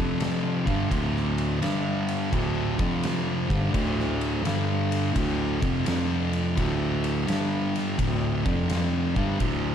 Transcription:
Already playing: F2 C3 F3
0.20 snare, ride
0.67 G2 D3 G3 D4 A4 D5, kick, ride
0.91 D2 A2 D3, kick, ride
1.16 snare
1.38 ride
1.61 G2 D3 G3, snare, ride
2.08 ride
2.31 D2 A2 D3, kick, ride
2.79 F2 C3 F3, kick, ride
3.03 snare, ride
3.49 G2 D3 G3 D4 A4 D5, kick, ride
3.73 D2 A2 D3, kick, ride
4.00 snare
4.21 ride
4.44 G2 D3 G3, snare, ride
4.92 ride
5.13 D2 A2 D3, kick, ride
5.61 F2 C3 F3, kick, ride
5.85 F2 C3 F3, snare, ride
6.33 ride
6.56 D2 A2 D3 D4 A4, kick, ride
7.04 ride
7.27 G2 D3 G3, snare, ride
7.76 snare, ride
7.98 D2 A2 D3, kick, ride
8.44 F2 C3 F3, kick, ride
8.70 snare, ride
9.15 G2 D3 G3 D4 A4 D5, kick, ride
9.39 D2 A2 D3, kick, ride

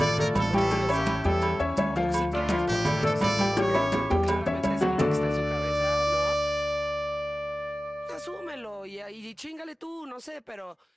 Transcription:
Already playing: A1
0.00 A3 F4 A4 D5, cowbell, high conga, low conga, maracas
0.18 A3 A4 A#4 D5, cowbell, high conga, low conga, maracas
0.35 A1 A4, cowbell, high conga, low timbale, low agogo, maracas
0.53 G3 C#4 E4 G4 A4 G5, cowbell, high conga, low agogo, maracas
0.71 G3 G4 G5, cowbell, high conga, maracas
0.88 C#4 E4 G4 C#5 E5, high conga, low agogo, maracas
1.06 cowbell, high conga, low agogo, maracas
1.24 E2 G3 C#4 E4 G4 A4 G5, high conga, maracas
1.41 cowbell, high conga, low agogo, maracas
1.60 E2 C#4 C#5 E5, high conga, maracas
1.77 D2 C#4 C#5 E5, cowbell, high conga, low agogo, maracas
1.96 F3 F4 F5, cowbell, maracas
2.14 cowbell, high conga, low agogo, maracas
2.32 A3 D4 F4 A4 D5, high conga, maracas
2.49 F3 F4 F5, cowbell, high conga, low agogo, maracas
2.67 A1 D4 G4, high conga, maracas
2.85 A3 A4 D5, cowbell, high conga, low conga, low agogo, maracas
3.03 A3 A4 D5, cowbell, high conga, low conga, maracas
3.21 A1 F4 A4 D5, cowbell, high conga, low timbale, low agogo, maracas
3.39 G3 G4 G5, cowbell, high conga, low agogo, maracas
3.57 G3 E4 G4 C#5 G5, cowbell, high bongo, high conga, high timbale, maracas
3.74 C#4 C#5 E5, high bongo, high conga, low agogo, maracas
3.92 cowbell, high bongo, high conga, low timbale, low agogo, maracas
4.10 E2 G3 G4 G5, high conga, low timbale, maracas
4.28 cowbell, low bongo, high conga, low timbale, low agogo, maracas
4.46 E2 C#4 C#5 E5, low bongo, high conga, maracas
4.63 D2 C#4 C#5 E5, cowbell, high conga, low agogo, maracas
4.81 F#3 F#4 F#5, cowbell, low bongo, low timbale, maracas
4.98 D2 D3 A3 D4 F#4 A4 D5, low bongo, low conga, low timbale, maracas

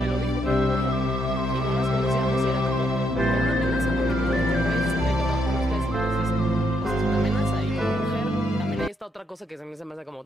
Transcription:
Already playing: B1 B2 G3 B3 D4 G4 D5
0.02 D4 D5
0.24 B3
0.45 C2 C3 G3 C4 G4 C5 E5 E6
0.68 G3
0.92 D6
1.13 G3
1.35 G3 C4 G4 C5 C6
1.58 G3 D6
1.80 A3 E6
2.03 G3 C6
2.26 G4 D6
2.71 G4 C6
2.94 G3
3.16 A#1 A#2 E3 G3 E4 G4 C5 A6
3.40 E3
3.63 E4 G6
3.86 E3
4.08 G3 D5 F6
4.32 E3 A6
4.55 F3 G6
4.79 E3
5.00 C2 C3 E4 A5
5.24 E3
5.46 C4 G5
5.70 E3 C6
5.92 A1 A2 F3 C4 F4 A4 C5 E6
6.16 A3
6.38 F3 F4 D6
6.63 A3
6.85 G#1 G#2 F#3 G#3 F#4 G#4 C5 F5 C6
7.09 F#3
7.32 F#4 D6
7.56 F#3
7.78 G1 G2 E3 A3 B3 E4 A4 B4 E5 D6
8.05 D3
8.28 E4 F5
8.54 D3
8.77 C2 C3 E3 G3 C4 E4 G4 C5 G5 D6

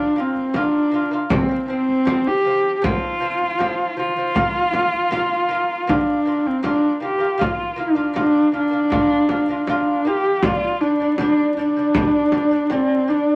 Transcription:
Already playing: D4
0.16 A#3 F4
0.21 C4
0.36 frame drum
0.54 A#3 F4, frame drum
0.58 D4
0.91 A#3 F4
1.11 A#3 F4
1.30 F3 C4, frame drum
1.49 F3 C4
1.68 F3 C4
1.89 frame drum
2.05 F3 C4, frame drum
2.27 G4
2.45 F3 C4
2.76 G4
2.82 F3 C4 F4, frame drum
3.20 F3 C4
3.42 frame drum
3.59 F3 C4, frame drum
3.97 F3 C4 F4
4.16 F3 C4
4.35 A#3 F4, frame drum
4.53 A#3 F4
4.72 A#3 F4, frame drum
4.93 frame drum
5.11 A#3 F4, frame drum
5.49 A#3 F4, frame drum
5.87 A#3 D4 F4, frame drum
6.25 A#3 F4
6.46 C4, frame drum
6.63 A#3 D4 F4, frame drum
7.00 A#3 F4
7.05 G4
7.18 A#3 F4
7.38 A#3 F4, frame drum
7.76 A#3 D4 F4
7.95 A#3 F4, frame drum
8.14 A#3 F4, frame drum
8.20 D4
8.52 A#3 F4, frame drum
8.57 D4
8.71 A#3 F4
8.90 A#3 F4, frame drum
9.29 A#3 F4, frame drum
9.48 A#3 F4, frame drum
9.67 A#3 D4 F4, frame drum
10.05 A#3 F4 G4
10.43 G3 D4 F4, frame drum
10.81 G3 D4
10.99 G3 D4, frame drum
11.18 G3 D4, frame drum
11.57 G3 D4, frame drum
11.76 G3 D4
11.94 G3 D4, frame drum
12.32 G3 D4, frame drum
12.51 G3 D4, frame drum
12.70 G3 C4 D4, frame drum
13.08 G3 D4

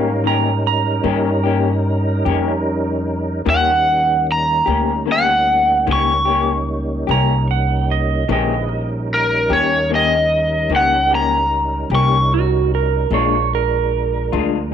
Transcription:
Already playing: G#2 G3 C#4 D#4 A#4 F5
0.24 D#3 A#3 C#4 G4 A#5
0.67 A#5
1.04 G2 D#3 A#3 C#4 G4
1.44 A#3 C#4 G4
2.25 F2 A#3 C#4 G4
3.45 D#2 D#3 G3 A#3 C#4 D#4 G4
3.50 F#5
4.32 A#5
4.66 D2 A#3 C#4 G4
5.06 D#3 A#3 C#4 G4
5.12 F#5
5.87 C#2 D#3 A#3 C#4 G4
5.92 C#6
6.25 A#3 C#4 G4
7.07 C2 A#3 C#4 G4 A#5
7.51 F#5
7.91 D#5
8.28 A#1 D3 D#3 G#3 A#3 C#4 E4 G4 B4
8.32 D#5
8.69 G3 C#4 D#4 A#4
9.14 A#4
9.50 D#2 A#3 C#4 G4 C#5
9.90 D#3 A#3 C#4 G4
9.95 D#5
10.69 C#2 D#3 A#3 C#4 G4
10.76 F#5
11.11 A#3 C#4 G4
11.15 A#5
11.90 C2 C#4 G4
11.95 A#3 C#6
12.34 F#4
12.75 A#4
13.10 A#1 A#2 F3 G#3 D4 F4 A#4 C#5
13.55 A#4
14.32 D2 G#3 D4 F4

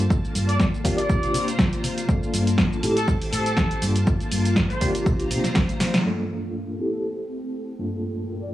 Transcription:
Already playing: A#3 D4 F4 A4 A5
0.10 G1, kick, shaker
0.25 shaker
0.35 G2, open hi-hat, tambourine, shaker
0.49 D5, closed hi-hat, tambourine, shaker
0.60 G1 D5, kick, snare, tambourine, shaker
0.74 shaker
0.84 C3 A#3 D4 F4 G4 C5 A#5, kick, open hi-hat, tambourine, shaker
0.98 D5, closed hi-hat, tambourine, shaker
1.09 C2, kick, tambourine, shaker
1.23 closed hi-hat, shaker
1.34 C3, open hi-hat, tambourine, shaker
1.48 closed hi-hat, tambourine, shaker
1.59 C2, kick, snare, tambourine, shaker
1.73 closed hi-hat, shaker
1.84 C3, open hi-hat, tambourine, shaker
1.98 closed hi-hat, tambourine, shaker
2.08 G1 A#3 D4 F4 A4 A5, kick, shaker
2.23 shaker
2.33 G2, open hi-hat, tambourine, shaker
2.47 closed hi-hat, tambourine, shaker
2.58 G1, kick, snare, tambourine, shaker
2.73 shaker
2.82 A2 C4 E4 G4 A4 C5, open hi-hat, tambourine, shaker
2.96 A4, closed hi-hat, tambourine, shaker
3.07 A1, kick, tambourine, shaker
3.22 open hi-hat, shaker
3.33 A2 A4, open hi-hat, tambourine, shaker
3.46 closed hi-hat, tambourine, shaker
3.57 A1, kick, snare, shaker
3.71 closed hi-hat, shaker
3.82 G2 A#3 D4 F4 A4, open hi-hat, tambourine, shaker
3.96 closed hi-hat, tambourine, shaker
4.06 G1, kick, tambourine, shaker
4.20 closed hi-hat, shaker
4.32 G2, open hi-hat, tambourine, shaker
4.45 closed hi-hat, tambourine, shaker
4.56 G1, kick, snare, shaker
4.70 C5, closed hi-hat, shaker
4.80 C3 A#3 D4 F4 G4 C5 A#5, kick, open hi-hat, tambourine, shaker
4.95 closed hi-hat, tambourine, shaker
5.06 C2, kick, tambourine, shaker
5.20 closed hi-hat, shaker
5.31 C3, open hi-hat, tambourine, shaker
5.44 muted fingered electric bass stroke, snare, closed hi-hat, tambourine, shaker
5.55 C2, kick, snare, open hi-hat, shaker
5.69 closed hi-hat, shaker
5.80 C3, snare, open hi-hat, tambourine, shaker
5.94 snare, closed hi-hat, tambourine, shaker
6.04 G2 A#3 D4 F4 A4 G5
6.79 C4 E4 G4 A4 G5
6.93 A4
7.78 G2 A#3 D4 F4 A4 G5
8.42 D5

